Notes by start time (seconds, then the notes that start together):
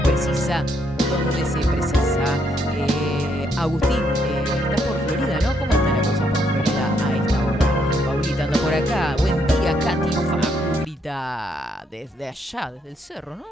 0.04 C#2 C#3 F3 C#4 D#4 F4 G#4 C5, kick, closed hi-hat
0.36 closed hi-hat, tambourine
0.68 closed hi-hat, tambourine
0.98 C#2 C#3 F3 B3 C#4 F4 G#4 B4, snare, closed hi-hat, tambourine
1.02 D#4 B4
1.31 snare, closed hi-hat
1.35 A#4
1.44 A#4
1.50 G#4
1.62 F1, kick, closed hi-hat, tambourine
1.67 F4
1.93 F#1 G#3 C#4 F4 F#4 A4, kick, closed hi-hat
1.98 A#3 F5
2.03 A#4
2.26 D#4, closed hi-hat, tambourine
2.47 C#4
2.57 D#4, closed hi-hat, tambourine
2.88 C#4 F4 F#4 A#4, snare, closed hi-hat, tambourine
3.20 G#3 A#3 F5, closed hi-hat
3.51 C2, closed hi-hat, tambourine
3.82 C#2 C#3 F3 C#4 D#4 F4 G#4 B4 C5, kick, closed hi-hat
3.91 C5
4.15 closed hi-hat, tambourine
4.45 G#4, closed hi-hat, tambourine
4.63 A#4
4.77 C#4 F4 G#4 C#5, snare, closed hi-hat, tambourine
5.06 F3 C#4 D#4 B4 C5, closed hi-hat
5.23 A#4
5.39 F#1 C5, kick, closed hi-hat, tambourine
5.69 G#1 G#2 F#3 A#3 C#4 D#4 F#4 C#5, kick, closed hi-hat
5.74 G#4 C#5
6.01 G#4, closed hi-hat, tambourine
6.20 A#4
6.35 C#5, closed hi-hat, tambourine
6.65 G#1 G#2 F#3 A#3 C4 D#4 F#4 G#4 C5, snare, closed hi-hat, tambourine
6.98 A#4, closed hi-hat
7.28 C2 G#4, kick, closed hi-hat, tambourine
7.59 C#2 C#3 D#3 F3 C#4 F4 G#4 C5, kick, closed hi-hat
7.63 C5
7.91 A#4, closed hi-hat, tambourine
8.09 G#4
8.23 C5, closed hi-hat, tambourine
8.48 A4
8.54 C#4 F4 G#4 A#4, snare, closed hi-hat, tambourine
8.58 A#4
8.64 C5
8.86 G#4, snare, closed hi-hat
9.18 C#2 D#3 F3 C4 A#4, kick, closed hi-hat, tambourine
9.48 D#2 D#3 F3 G3 C#4 D#4 G4 A#4, kick, closed hi-hat
9.81 G4, closed hi-hat, tambourine
10.12 closed hi-hat, tambourine
10.16 F4
10.42 C#4 D#4 G4 C#5, snare, closed hi-hat, tambourine
10.74 G4, closed hi-hat